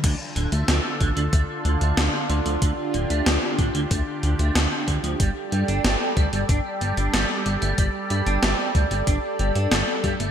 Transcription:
<<
  \new Staff \with { instrumentName = "Analog synth pad" } { \time 4/4 \key d \minor \tempo 4 = 93 << { a'1 | g'1 | d''1~ | d''1 | } \\ { <d d' f'>1~ | <d d' f'>1 | <g a'>1~ | <g a'>1 | } >> }
  \new Staff \with { instrumentName = "Clean electric guitar" } { \clef bass \time 4/4 \key d \minor d16 r16 d16 a16 f16 r16 d16 d16 a16 r16 d16 a16 d16 r16 d16 f16 | d16 r16 d16 a16 f16 r16 d16 d16 a16 r16 d16 a16 d16 r16 d16 f16 | g16 r16 g16 d'16 a16 r16 g16 g16 d'16 r16 g16 d'16 g16 r16 g16 a16 | g16 r16 g16 d'16 a16 r16 g16 g16 d'16 r16 g16 d'16 g16 r16 g16 a16 | }
  \new Staff \with { instrumentName = "Analog synth bass" } { \clef bass \time 4/4 \key d \minor d,16 r16 d,,16 d,16 d,16 r16 a,,16 d,16 d,16 r16 d,16 d,16 d,16 r16 d,16 d,16 | d,16 r16 d,,16 d,16 d,16 r16 a,,16 d,16 d,16 r16 d,16 d,16 d,16 r16 d,16 d,16 | g,,16 r16 g,16 g,,16 g,,16 r16 d,16 g,,16 g,,16 r16 g,,16 g,,16 g,,16 r16 g,,16 g,,16 | g,,16 r16 g,16 g,,16 g,,16 r16 d,16 g,,16 g,,16 r16 g,,16 g,16 g,,16 r16 g,16 g,,16 | }
  \new DrumStaff \with { instrumentName = "Drums" } \drummode { \time 4/4 <cymc hh bd>8 hh16 hh16 <hh sn>8 <hh bd>16 hh16 <hh bd>8 hh16 hh16 <hh sn>8 hh16 hh16 | <hh bd>8 hh16 hh16 <hh sn>8 <hh bd>16 hh16 <hh bd>8 hh16 hh16 <hh sn>8 <hh bd>16 hh16 | <hh bd>8 hh16 hh16 <hh sn>8 <hh bd>16 hh16 <hh bd>8 hh16 hh16 <hh sn>8 hh16 hh16 | <hh bd>8 hh16 hh16 <hh sn>8 <hh bd>16 hh16 <hh bd>8 hh16 hh16 <hh sn>8 <hh bd>16 hh16 | }
>>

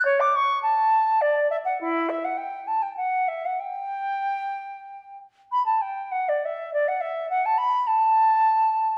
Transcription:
\new Staff \with { instrumentName = "Flute" } { \time 3/4 \key g \major \tempo 4 = 102 cis''16 d'''16 cis'''8 a''4 d''8 e''16 fis''16 | e'8 e''16 fis''16 g''8 a''16 g''16 fis''8 e''16 fis''16 | g''2~ g''8 r8 | b''16 a''16 g''8 fis''16 d''16 e''8 d''16 fis''16 e''8 |
fis''16 a''16 b''8 a''2 | }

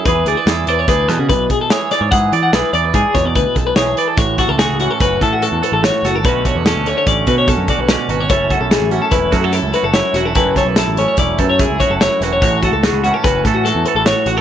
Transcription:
<<
  \new Staff \with { instrumentName = "Clean electric guitar" } { \time 5/4 \key a \major \tempo 4 = 146 b'8 gis'16 b'16 a'8 b'16 cis''16 b'8 a'16 fis'16 b'8 gis'16 a'16 cis''8 d''16 cis''16 | fis''8 d''16 fis''16 b'8 d''16 b'16 gis'8 cis''16 d''16 b'8 a'16 b'16 cis''8 b'16 a'16 | cis''8 fis'16 a'16 gis'8 fis'16 a'16 b'8 a'16 fis'16 a'8 b'16 a'16 cis''8 fis'16 a'16 | b'8 cis''16 b'16 a'8 cis''16 cis''16 d''8 b'16 cis''16 a'8 d''16 b'16 d''8 b'16 cis''16 |
cis''8 fis'16 a'16 gis'8 fis'16 a'16 b'8 a'16 fis'16 a'8 b'16 a'16 cis''8 fis'16 a'16 | b'8 cis''16 b'16 a'8 cis''16 cis''16 d''8 b'16 cis''16 gis'8 cis''16 a'16 cis''8 b'16 cis''16 | cis''8 fis'16 a'16 gis'8 fis'16 a'16 b'8 a'16 fis'16 a'8 b'16 a'16 cis''8 fis'16 a'16 | }
  \new Staff \with { instrumentName = "Clean electric guitar" } { \time 5/4 \key a \major << { gis'8 d''8 gis'8 d''8 gis'2 gis'8 d''8 | gis'8 d''8 gis'8 d''8 gis'2 gis'8 d''8 | fis'8 a'8 fis'8 cis'8 fis'8 a'8 fis'8 a'8 fis'8 a'8 | <d a cis' fis'>8 fis'8 cis'8 a8 cis'8 fis'8 cis'8 fis'8 cis'8 fis'8 |
<a cis' e' a'>8 a'8 e'8 cis'8 e'8 fis'16 a'16 e'8 fis'8 e'8 fis'8 | e'8 a'8 e'8 cis'8 e'8 a'8 e'8 fis'8 e'8 fis'8 | fis'8 a'8 fis'8 cis'8 fis'8 a'8 fis'8 a'8 fis'8 fis'16 r16 | } \\ { e4 e'4. b,4. e4 | e4 e'4. b,4. e4 | a,4. e4 e4. a,4 | b,4. d4 b,4. b,4 |
fis,4. a4 fis,4. fis,4 | fis,4. a4 fis,4. fis,4 | a,4. e4 e4. a,4 | } >> }
  \new Staff \with { instrumentName = "Picked electric bass" } { \clef bass \time 5/4 \key a \major e,8 d,16 r16 e,8 e,8 d,8 e,16 cis16 b,,8 r4 r16 gis,16 | gis,8 e8 b,,16 r16 e,8 gis,16 r16 e,16 e,16 d,16 r16 b,,8 b,,8 r8 | a,,8. cis,8 cis,8 r16 fis,,8 a,8. e,16 r16 a,,8 r16 fis,,8 | b,,8. e,8 d,8 r16 a,,8 b,8. fis,16 r16 b,,8 r16 gis,,8 |
fis,,8. b,,8 a,,8 r16 e,,8 fis,8. cis,16 r16 fis,,8 r16 e,,8 | fis,,8. b,,8 a,,8 r16 e,,8 fis,8. cis,16 r16 fis,,8 r16 e,,8 | a,,8. cis,8 cis,8 r16 fis,,8 a,8. e,16 r16 a,,8 r16 a,,8 | }
  \new DrumStaff \with { instrumentName = "Drums" } \drummode { \time 5/4 <hh bd>8 hh8 <hh sn>8 hh8 <hh bd sn>8 <hh sn>8 <hh bd>8 <hh bd>8 <hh sn>8 <hh sn>8 | <hh bd>8 hh8 <hh sn>8 hh8 <hh bd>8 <hh bd sn>8 <hh bd>8 <hh bd>8 <hh sn>8 hh8 | <hh bd>8 <hh bd sn>8 <hh sn>8 hh8 <hh bd>8 <hh bd>8 hh8 hh8 <hh sn>8 <hh sn>8 | <hh bd>8 <hh bd>8 <hh sn>8 hh8 <hh bd>8 <hh bd>8 <hh bd>8 <hh bd>8 <hh sn>8 hh8 |
<hh bd>8 <hh bd>8 <hh sn>8 hh8 <hh bd sn>8 <hh bd sn>8 hh8 hh8 <hh sn>8 <hh sn>8 | <hh bd>8 <hh bd sn>8 <hh sn>8 hh8 <hh bd>8 <hh bd>8 <hh bd>8 <hh bd>8 <hh sn>8 <hh sn>8 | <hh bd>8 <hh bd>8 <hh sn>8 hh8 <hh bd sn>8 <hh bd sn>8 <hh sn>8 hh8 <hh sn>8 hh8 | }
>>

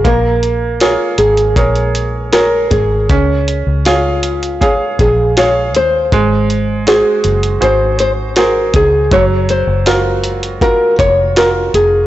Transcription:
<<
  \new Staff \with { instrumentName = "Nylon-string guitar" } { \time 4/4 \key des \major \tempo 4 = 80 bes'4 f'8 aes'4. bes'8 aes'8~ | aes'4 f'4 aes'8 aes'8 des''8 c''8~ | c''4 aes'4 c''8 c''8 bes'8 aes'8 | des''8 c''4. bes'8 des''8 bes'8 aes'8 | }
  \new Staff \with { instrumentName = "Grand piano" } { \time 4/4 \key des \major bes4 <aes' bes' des''>4 <aes' bes' des''>4 <aes' bes' des''>4 | des'4 <aes' des'' f''>4 <aes' des'' f''>4 <aes' f''>4 | aes4 <ges' aes' c''>4 <ges' aes' c''>4 <ges' aes' c''>4 | ges4 <f' ges' bes'>4 <f' ges' bes'>4 <f' ges' bes'>4 | }
  \new Staff \with { instrumentName = "Fingered electric bass" } { \clef bass \time 4/4 \key des \major bes,,4~ bes,,16 r16 aes,,8 bes,,4. aes,,8 | des,8. des,4. r16 bes,,4 ees,8 | aes,,4~ aes,,16 r16 ges,,8 aes,,4. des,8 | ges,,8. ges,,4. r16 f,,4 f,,8 | }
  \new DrumStaff \with { instrumentName = "Drums" } \drummode { \time 4/4 <hh bd>8 hh8 <hh sn>8 hh16 hh16 <hh bd>16 hh16 hh8 <hh sn>8 <hh bd>8 | <hh bd>8 hh8 <hh sn>8 hh16 hh16 <hh bd>8 <hh bd>8 <hh sn>8 hh8 | <hh bd>8 hh8 <hh sn>8 hh16 hh16 hh8 hh8 <hh sn>8 <hh bd>8 | <hh bd>8 hh8 <hh sn>8 hh16 hh16 <hh bd>8 <hh bd>8 <hh sn>8 hh8 | }
>>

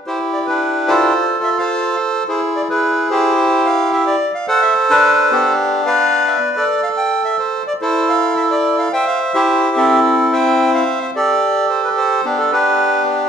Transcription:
\new Staff \with { instrumentName = "Bandoneon" } { \time 4/4 \key c \major \tempo 4 = 108 << { c''8 d''16 b'8. c''4 e''16 f''8. r8 | c''8 d''16 b'8. c''4 f''8 e''16 d''8 f''16 | fis''16 e''8 b'8. g'4 f''8. e''8 d''16~ | d''16 f''16 g''8 e''16 c''8 d''16 c''8 f''8 e''16 d''8 f''16 |
g''16 f''8 c''8. a'4 g''8. f''8 e''16 | d''4 c''16 b'16 c''8 g'16 a'16 b'4 r8 | } \\ { <e' g'>8. <d' e'>8. <f' a'>4~ <f' a'>16 <a' c''>4~ <a' c''>16 | <e' gis'>8. <e' gis'>8. <e' g'>2 r8 | <a' c''>8. d'8. <b d'>4 <b' d''>4~ <b' d''>16 a'16~ | a'4.~ a'16 r16 <e' a'>2 |
<c'' e''>8. <e' g'>8. <c' e'>4 <c'' e''>4. | <g' a'>2 <b d'>8 <d' g'>4. | } >> }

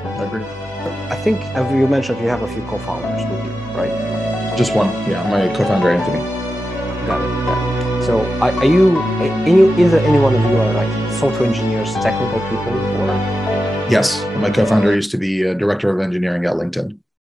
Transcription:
<<
  \new Staff \with { instrumentName = "Felt piano" } { \time 4/4 \key g \lydian \tempo 4 = 80 << { g''4 a''4 g''2 | e''4 cis''16 d''16 e''16 fis''16 e''4 fis''8 g''16 b''16 | a''4. d'''8 b''4. cis'''8 | b''4. a''2 r8 |
g''4. fis''8 e''4. d''8 | } \\ { g,4 d'4 <a' b'>2 | a,,4 cis'4 <a' cis''>2 | b,,4 d'4 <fis' b'>2 | a,4 cis'4 <fis' cis''>2 |
g,4 b4 <a' d''>2 | } >> }
  \new Staff \with { instrumentName = "Violin section" } { \time 4/4 \key g \lydian b'4 e''4 d''8 a'8 b'4 | cis''2 cis''4 a'4 | b'1 | cis''1 |
b'1 | }
  \new Staff \with { instrumentName = "Violin section" } { \time 4/4 \key g \lydian b'8 e''4. d''8 cis''8 b'8 d''8 | cis''4 e''2 cis''4 | d''4 cis''8 b'4. d''4 | fis'4 a'4 cis''8 b'8 cis''8 a'8 |
b'8 a'8 b'8 a'8 g'8 a'8 b'4 | }
  \new Staff \with { instrumentName = "Viola section" } { \time 4/4 \key g \lydian << { b'2 b'4 g'8 e'8~ | e'4 fis'4 e'8 e'8 a'4 | fis'1~ | fis'1 |
a'1 | } \\ { e'8 d'8 cis'8 b4. b4~ | b2 cis'4 cis'4 | d'1 | cis'1 |
d'1 | } >> }
  \new Staff \with { instrumentName = "Cello section" } { \clef bass \time 4/4 \key g \lydian g,2. b,4 | a,1 | b,1 | a,1 |
g,1 | }
  \new Staff \with { instrumentName = "Double bass section" } { \clef bass \time 4/4 \key g \lydian g,,2. b,,4 | a,,1 | b,,1 | a,,1 |
g,,1 | }
>>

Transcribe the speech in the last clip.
I agree i think you mentioned you have a few co-founders with you right? Just one. Yeah my co-founder anthony. Got it got it. So are, are you any either any one of you are like software engineers technical people or? Yes. My co-founder used to be a director of engineering at linkedin.